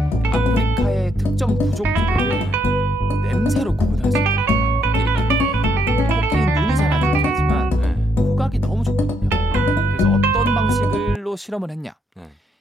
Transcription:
Already playing: trumpet D5, clarinet F#5
0.12 fingered electric bass A1, steel-string acoustic guitar A3
0.25 clean electric guitar A4
0.33 fingered electric bass A1, steel-string acoustic guitar B3, clean electric guitar B4
0.46 steel-string acoustic guitar C4
0.56 steel-string acoustic guitar A3, clean electric guitar A4
0.78 fingered electric bass G1, steel-string acoustic guitar B3
1.15 fingered electric bass G1
1.25 steel-string acoustic guitar D4
1.49 steel-string acoustic guitar B3
1.60 steel-string acoustic guitar D4
1.73 muted steel-string acoustic guitar stroke
1.84 fingered electric bass G1, clean electric guitar D#4
1.95 fingered electric bass E1, steel-string acoustic guitar A3, clean electric guitar E4
2.08 clean electric guitar F#4
2.18 fingered electric bass G1, steel-string acoustic guitar B3, clean electric guitar G4
2.30 steel-string acoustic guitar D4, clean electric guitar A4
2.41 muted steel-string acoustic guitar stroke
2.54 clean electric guitar B4
2.63 fingered electric bass G1, steel-string acoustic guitar B3
3.00 fingered electric bass G1
3.10 steel-string acoustic guitar D4
3.33 steel-string acoustic guitar B3
3.46 steel-string acoustic guitar D4
3.56 steel-string acoustic guitar D4
3.69 fingered electric bass G1
3.79 fingered electric bass E1, steel-string acoustic guitar A3
4.03 fingered electric bass G1, steel-string acoustic guitar B3
4.15 steel-string acoustic guitar D4, clean electric guitar D4
4.26 clean electric guitar G4
4.38 clean electric guitar B4
4.47 fingered electric bass A1, steel-string acoustic guitar A3, clean electric guitar C#5
4.83 fingered electric bass A1, clean electric guitar B4
4.94 steel-string acoustic guitar C#4, clean electric guitar A4
5.07 clean electric guitar B4
5.17 steel-string acoustic guitar A3, clean electric guitar A4
5.30 steel-string acoustic guitar C#4, clean electric guitar D5
5.40 steel-string acoustic guitar C#4, clean electric guitar C#5
5.54 fingered electric bass A1, clean electric guitar B4
5.63 fingered electric bass F#1, steel-string acoustic guitar A3, clean electric guitar A4
5.77 clean electric guitar G4
5.87 fingered electric bass A1, steel-string acoustic guitar B3, clean electric guitar A4
5.98 steel-string acoustic guitar C#4, clean electric guitar C#4
6.09 steel-string acoustic guitar E4, clean electric guitar E4
6.23 clean electric guitar A4
6.32 fingered electric bass D2, steel-string acoustic guitar D4, clean electric guitar F#4
6.48 clean electric guitar D4
6.57 clean electric guitar E4
6.68 fingered electric bass D2, clean electric guitar C4
6.79 steel-string acoustic guitar D4, clean electric guitar D4
6.92 clean electric guitar E4
7.01 steel-string acoustic guitar B3, clean electric guitar F#4
7.13 steel-string acoustic guitar D4, clean electric guitar G4
7.24 steel-string acoustic guitar D4, clean electric guitar F#4
7.38 fingered electric bass D2
7.49 fingered electric bass C2, steel-string acoustic guitar A3
7.71 fingered electric bass B1, muted steel-string acoustic guitar stroke
7.83 steel-string acoustic guitar D4
7.95 fingered electric bass A1
8.17 fingered electric bass G1, steel-string acoustic guitar B3
8.53 fingered electric bass G1
8.63 muted steel-string acoustic guitar stroke
8.87 steel-string acoustic guitar B3
8.99 steel-string acoustic guitar D4
9.09 steel-string acoustic guitar D4
9.22 fingered electric bass G1
9.31 fingered electric bass E1, steel-string acoustic guitar A3, clean electric guitar A4
9.54 fingered electric bass G1, steel-string acoustic guitar B3, clean electric guitar B4
9.67 steel-string acoustic guitar D4
9.77 steel-string acoustic guitar E4
9.99 fingered electric bass G1, steel-string acoustic guitar G3
10.23 clean electric guitar C5
10.36 fingered electric bass G1
10.46 clean electric guitar B4, muted steel-string acoustic guitar stroke
10.69 steel-string acoustic guitar B3
10.83 steel-string acoustic guitar D4
10.93 steel-string acoustic guitar D4
11.07 fingered electric bass G1

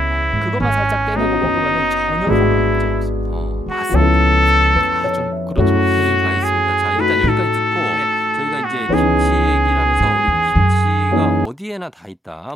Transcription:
Already playing: upright bass C#2, grand piano E3 B3 C#4 G#4 D#5, muted trumpet E4
0.33 upright bass G#2
0.60 upright bass G#1, muted trumpet C#4
1.15 grand piano B3 C#4 F#4, muted trumpet D#4
1.43 upright bass F#1
2.26 upright bass G#1, grand piano G#3 B3 D4, muted trumpet E4
2.30 grand piano F#4 G#4
3.66 muted trumpet F#4, muted upright bass stroke
3.89 upright bass C#2, grand piano F3 B3
3.94 grand piano C#4 E4, muted trumpet A4
4.00 grand piano A4
4.75 upright bass F2, grand piano B4
5.04 grand piano C#5
5.32 grand piano E5
5.56 upright bass F#2, grand piano F#3 A3 C#4
5.60 grand piano E4, muted trumpet F#4
6.43 muted trumpet G#4
6.95 grand piano A3 D#4 F#4
7.00 muted trumpet B4
7.23 upright bass A2
7.28 muted trumpet A4
8.64 muted trumpet F#4
8.88 upright bass C#2, grand piano E3 B3 C#4 D#4
8.92 grand piano G#4, muted trumpet G#4
10.00 upright bass G#2
10.27 upright bass E2
10.56 upright bass F#2
11.11 grand piano E3 A#3 C#4 D#4 G#4

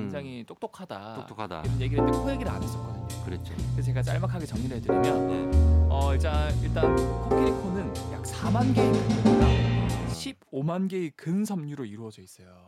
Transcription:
1.64 upright bass A#1, kick, open hi-hat
1.98 grand piano C4 D4 F4 A4
2.13 closed hi-hat
2.45 upright bass F2, open hi-hat
2.61 upright bass F1, kick, open hi-hat
3.10 closed hi-hat
3.58 upright bass B1, kick, open hi-hat
4.07 closed hi-hat
4.39 muted upright bass stroke, open hi-hat
4.55 upright bass F#1, kick, open hi-hat
4.89 grand piano C#4 D#4 F#4 A#4
5.04 closed hi-hat
5.52 upright bass D#2, kick, open hi-hat
6.01 closed hi-hat
6.33 upright bass D2, open hi-hat
6.49 upright bass A#1, kick, open hi-hat
6.83 grand piano C4 F4 G4 A#4
6.97 closed hi-hat
7.31 grand piano C4 D#4 G4 A4, open hi-hat
7.46 upright bass F1, kick, open hi-hat
7.95 closed hi-hat
8.28 open hi-hat
8.42 upright bass A1, snare
8.60 snare
8.76 grand piano C4 D#4 G4 A4, snare
8.92 snare
9.09 snare
9.25 grand piano A#2 C4 D4 F4 G4, snare
9.40 upright bass A#1, kick, crash
9.89 closed hi-hat

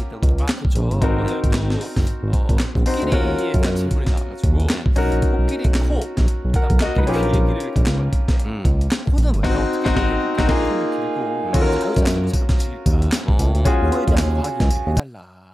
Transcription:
Already playing: grand piano C#4 F4 G4 A#4
0.23 analog synth bass C#2, kick, closed hi-hat
0.38 closed hi-hat
0.48 snare, clap, closed hi-hat
0.65 kick
0.75 analog synth bass A#1, closed hi-hat
0.91 analog synth bass G1, closed hi-hat
1.01 analog synth bass G#1, grand piano C4 D#4 F#4 A#4, kick, closed hi-hat
1.17 analog synth bass G#1
1.28 closed hi-hat
1.44 analog synth bass G#1, kick, closed hi-hat
1.53 analog synth bass G#1, snare, clap, closed hi-hat
1.70 snare
1.81 open hi-hat
1.96 analog synth bass F#1, kick, snare, closed hi-hat
2.07 analog synth bass G#1, closed hi-hat
2.23 analog synth bass G#1
2.33 kick, closed hi-hat
2.49 analog synth bass G#1, kick, closed hi-hat
2.59 analog synth bass A#1, snare, clap, closed hi-hat
2.75 analog synth bass A#1, kick
2.86 grand piano C4 D#4 F#4 C5, open hi-hat
3.02 analog synth bass D2, closed hi-hat
3.12 analog synth bass D#2, grand piano C#4 F4 F#4 A#4, kick, closed hi-hat
3.39 closed hi-hat
3.54 analog synth bass F#2, kick, closed hi-hat
3.64 analog synth bass F#2, snare, clap, closed hi-hat
3.91 kick, closed hi-hat
4.06 kick, snare, closed hi-hat
4.17 closed hi-hat
4.43 analog synth bass D#2, kick, closed hi-hat
4.60 closed hi-hat
4.69 snare, clap, closed hi-hat
4.86 kick
4.96 analog synth bass B1, grand piano C#4 D#4 F#4 A#4, closed hi-hat
5.12 analog synth bass A#1, closed hi-hat
5.22 kick, closed hi-hat
5.39 analog synth bass B1
5.49 closed hi-hat
5.64 analog synth bass B1, kick, closed hi-hat
5.74 analog synth bass B1, snare, clap, closed hi-hat
6.02 closed hi-hat
6.17 analog synth bass A#1, kick, snare, closed hi-hat
6.28 analog synth bass B1, closed hi-hat
6.45 analog synth bass B1
6.54 grand piano A#4 F#5, kick, closed hi-hat
6.70 analog synth bass B1, kick, closed hi-hat
6.80 analog synth bass C#2, grand piano F#4 D#5, snare, clap, closed hi-hat
6.97 analog synth bass C#2, grand piano D#4 B4, kick
7.07 analog synth bass A#1, grand piano C#4 F4 G4 G#4, closed hi-hat
7.15 grand piano A#4
7.23 closed hi-hat
7.33 kick, closed hi-hat
7.60 closed hi-hat
7.76 analog synth bass A#1, kick, closed hi-hat
7.86 analog synth bass C#2, snare, clap, closed hi-hat
8.13 kick, closed hi-hat
8.28 kick, snare, closed hi-hat
8.40 closed hi-hat
8.65 analog synth bass C#2, kick, closed hi-hat
8.81 closed hi-hat
8.91 snare, clap, closed hi-hat
9.07 kick
9.18 analog synth bass A#1, closed hi-hat
9.34 analog synth bass G1, closed hi-hat
9.43 analog synth bass G#1, grand piano C4 D#4 F#4, kick, snare, crash
9.85 analog synth bass G#1, grand piano C4 D#4 F#4, kick, snare
9.95 analog synth bass G#1, grand piano C4 D#4 F#4, kick, snare
10.38 analog synth bass G#1, grand piano C4 D#4 F#4, kick, snare
10.48 analog synth bass A#1, grand piano A#3 D#4 F4 G#4, kick, snare, crash
11.53 analog synth bass D#2, grand piano C#4 F4 F#4 A4, kick, closed hi-hat, crash, tambourine
11.62 grand piano A#4
11.81 closed hi-hat
11.96 analog synth bass F#2, kick, closed hi-hat
12.06 analog synth bass F#2, snare, clap, closed hi-hat, tambourine
12.34 kick, closed hi-hat, tambourine
12.49 kick, snare, closed hi-hat
12.60 closed hi-hat, tambourine
12.86 analog synth bass D#2, kick, closed hi-hat, tambourine
13.02 closed hi-hat
13.12 snare, clap, closed hi-hat, tambourine
13.28 kick
13.39 analog synth bass C#2, closed hi-hat, tambourine
13.55 analog synth bass D2, closed hi-hat
13.65 grand piano C#4 F4 F#4 G#4, kick, closed hi-hat, tambourine
13.82 analog synth bass D#2
13.92 closed hi-hat
14.08 analog synth bass D#2, kick, closed hi-hat
14.17 analog synth bass D#2, snare, clap, closed hi-hat, tambourine
14.44 closed hi-hat, tambourine
14.60 analog synth bass C#2, kick, snare, closed hi-hat
14.70 analog synth bass D#2, closed hi-hat, tambourine
14.87 analog synth bass D#2

